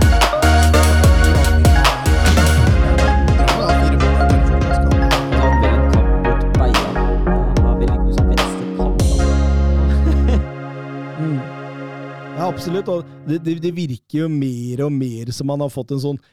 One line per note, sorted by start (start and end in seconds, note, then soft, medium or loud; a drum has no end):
0.01 0.14 D#2 loud
0.01 0.16 D#4 loud
0.01 0.16 A#4 medium
0.01 0.16 C#5 medium
0.01 0.16 F5 medium
0.01 0.16 F#5 loud
0.01 0.16 F#6 loud
0.01 kick loud
0.01 closed hi-hat medium
0.12 0.18 F5 medium
0.22 0.29 F5 medium
0.22 clap loud
0.22 closed hi-hat medium
0.33 0.40 D#5 medium
0.42 0.71 D#2 medium
0.42 0.65 D#4 medium
0.42 0.65 A#4 medium
0.42 0.65 C#5 medium
0.42 0.49 F5 medium
0.42 0.65 F5 medium
0.42 0.65 F#5 medium
0.42 0.65 F#6 medium
0.42 closed hi-hat medium
0.53 0.59 F5 medium
0.63 closed hi-hat medium
0.74 1.02 D#2 loud
0.74 1.01 D#4 medium
0.74 1.01 A#4 medium
0.74 1.01 C#5 medium
0.74 0.83 D#5 loud
0.74 1.01 F5 medium
0.74 1.01 F#5 loud
0.74 1.01 F#6 medium
0.83 open hi-hat loud
1.04 1.33 D#2 medium
1.04 1.32 D#4 medium
1.04 1.32 A#4 medium
1.04 1.32 C#5 medium
1.04 1.14 C#5 loud
1.04 1.32 F5 medium
1.04 1.32 F#5 medium
1.04 1.32 F#6 medium
1.04 kick loud
1.04 closed hi-hat medium
1.24 closed hi-hat medium
1.35 1.63 D#2 loud
1.35 1.48 D#4 loud
1.35 1.49 A#4 medium
1.35 1.49 C#5 medium
1.35 1.49 F5 medium
1.35 1.49 F#5 loud
1.35 1.49 F#6 loud
1.35 kick medium
1.44 closed hi-hat medium
1.65 1.77 D#2 medium
1.65 1.79 D#4 medium
1.65 1.79 A#4 medium
1.65 1.79 C#5 medium
1.65 1.73 F5 medium
1.65 1.79 F5 medium
1.65 1.79 F#5 loud
1.65 1.79 F#6 loud
1.65 kick loud
1.65 closed hi-hat medium
1.76 2.16 G#5 medium
1.85 clap loud
1.85 closed hi-hat medium
2.06 2.35 D#2 loud
2.06 2.28 D#4 medium
2.06 2.28 A#4 medium
2.06 2.28 C#5 medium
2.06 2.28 F5 medium
2.06 2.28 F#5 medium
2.06 2.28 F#6 medium
2.06 kick medium
2.06 closed hi-hat medium
2.26 snare medium
2.26 closed hi-hat medium
2.37 2.65 D#2 loud
2.37 2.65 D#4 medium
2.37 2.65 A#4 medium
2.37 2.65 C#5 medium
2.37 2.65 F5 medium
2.37 2.65 F#5 loud
2.37 2.65 F#6 loud
2.37 high tom medium
2.46 open hi-hat loud
2.57 mid tom medium
2.65 2.96 C#2 medium
2.65 3.25 C#3 medium
2.65 3.25 C#4 medium
2.65 2.95 C#4 medium
2.65 3.26 F4 medium
2.65 2.95 G#4 medium
2.65 2.95 C5 medium
2.65 3.27 C5 loud
2.65 2.95 D#5 medium
2.65 2.95 F5 medium
2.65 kick loud
2.65 impact medium
2.98 3.26 C#2 medium
2.98 3.12 C#4 medium
2.98 3.12 G#4 medium
2.98 3.12 C5 medium
2.98 3.12 D#5 medium
2.98 3.12 F5 loud
3.08 3.18 G#5 medium
3.26 3.41 C#2 medium
3.26 4.27 C#3 medium
3.26 4.28 C#4 medium
3.26 3.43 C#4 medium
3.26 4.28 F4 medium
3.26 3.43 G#4 medium
3.26 3.43 C5 medium
3.26 3.43 D#5 medium
3.26 3.43 F5 loud
3.26 kick medium
3.30 4.29 A#4 medium
3.39 3.45 F5 medium
3.49 3.55 F5 medium
3.49 clap loud
3.59 3.67 D#5 medium
3.69 3.98 C#2 medium
3.69 3.92 C#4 medium
3.69 3.92 G#4 medium
3.69 3.92 C5 medium
3.69 3.92 D#5 medium
3.69 3.92 F5 medium
3.69 3.76 F5 medium
3.80 3.86 F5 medium
4.00 4.28 C#2 medium
4.00 4.28 C#4 medium
4.00 4.28 G#4 medium
4.00 4.28 C5 medium
4.00 4.28 D#5 medium
4.00 4.28 F5 medium
4.20 4.30 F5 medium
4.28 4.59 C#2 medium
4.28 4.88 C#3 medium
4.28 4.89 C#4 medium
4.28 4.59 C#4 medium
4.28 4.89 F4 medium
4.28 4.59 G#4 medium
4.28 4.59 C5 medium
4.28 4.59 D#5 medium
4.28 4.59 F5 medium
4.28 kick loud
4.32 4.90 C5 loud
4.61 4.89 C#2 medium
4.61 4.75 C#4 medium
4.61 4.75 G#4 medium
4.61 4.75 C5 medium
4.61 4.75 D#5 medium
4.61 4.75 F5 loud
4.61 kick medium
4.71 4.82 F5 medium
4.90 5.04 C#2 medium
4.90 5.00 C#3 medium
4.90 5.00 C#4 medium
4.90 5.06 C#4 medium
4.90 5.01 F4 medium
4.90 5.06 G#4 medium
4.90 5.06 C5 medium
4.90 5.01 C5 medium
4.90 5.06 D#5 medium
4.90 5.06 F5 loud
4.90 kick medium
5.02 5.12 G#5 medium
5.12 clap loud
5.32 5.61 C#2 medium
5.32 5.55 C#4 medium
5.32 5.55 G#4 medium
5.32 5.55 C5 medium
5.32 5.55 D#5 medium
5.32 5.55 F5 medium
5.43 5.49 A#5 medium
5.53 5.59 A#5 medium
5.63 5.95 C#2 medium
5.63 5.91 C#4 medium
5.63 5.91 G#4 medium
5.63 5.91 C5 medium
5.63 5.91 D#5 medium
5.63 5.91 F5 medium
5.91 6.22 F#1 medium
5.91 6.51 F#3 medium
5.91 6.22 F#3 medium
5.91 6.52 C#4 medium
5.91 6.53 D#4 medium
5.91 6.22 F#4 medium
5.91 6.22 A#4 medium
5.91 6.22 D#5 medium
5.91 6.22 G#5 medium
5.91 kick loud
5.95 6.53 A#4 loud
6.25 6.53 F#1 medium
6.25 6.38 F#3 medium
6.25 6.38 F#4 medium
6.25 6.38 A#4 medium
6.25 6.38 D#5 medium
6.25 6.38 G#5 loud
6.53 6.67 F#1 medium
6.53 7.53 F#3 medium
6.53 6.69 F#3 medium
6.53 7.54 C#4 medium
6.53 7.55 D#4 medium
6.53 6.69 F#4 medium
6.53 6.69 A#4 medium
6.53 6.69 D#5 medium
6.53 6.69 F#5 loud
6.53 kick loud
6.57 7.55 G#4 medium
6.75 clap loud
6.95 7.24 F#1 medium
6.95 7.18 F#3 medium
6.95 7.18 F#4 medium
6.95 7.18 A#4 medium
6.95 7.18 D#5 medium
6.95 7.18 G#5 medium
7.27 7.55 F#1 medium
7.27 7.54 F#3 medium
7.27 7.54 F#4 medium
7.27 7.54 A#4 medium
7.27 7.54 D#5 medium
7.27 7.54 G#5 medium
7.55 7.86 F#1 medium
7.55 8.15 F#3 medium
7.55 7.85 F#3 medium
7.55 8.15 C#4 medium
7.55 8.16 D#4 medium
7.55 7.85 F#4 medium
7.55 7.85 A#4 medium
7.55 7.85 D#5 medium
7.55 7.85 G#5 medium
7.55 kick loud
7.59 8.17 A#4 loud
7.88 8.16 F#1 medium
7.88 8.02 F#3 medium
7.88 8.02 F#4 medium
7.88 8.02 A#4 medium
7.88 8.02 D#5 medium
7.88 8.02 G#5 loud
7.88 kick medium
8.17 8.30 F#1 medium
8.17 8.27 F#3 medium
8.17 8.32 F#3 medium
8.17 8.27 C#4 medium
8.17 8.27 D#4 medium
8.17 8.32 F#4 medium
8.17 8.32 A#4 medium
8.17 8.28 A#4 medium
8.17 8.32 D#5 medium
8.17 8.32 F#5 loud
8.17 kick medium
8.38 clap loud
8.79 8.98 F#1 medium
8.79 8.97 F#3 medium
8.79 8.97 F#4 medium
8.79 8.97 A#4 medium
8.79 8.97 D#5 medium
8.79 8.97 G#5 medium
8.96 10.38 C#2 medium
8.96 12.76 C#3 medium
8.96 12.78 C#4 medium
8.96 12.79 C#4 medium
8.96 12.80 F4 medium
8.96 12.79 G#4 medium
8.96 12.79 C5 medium
8.96 12.79 D#5 medium
8.96 12.79 F5 medium
8.96 kick loud
8.96 crash medium
9.02 12.82 C5 medium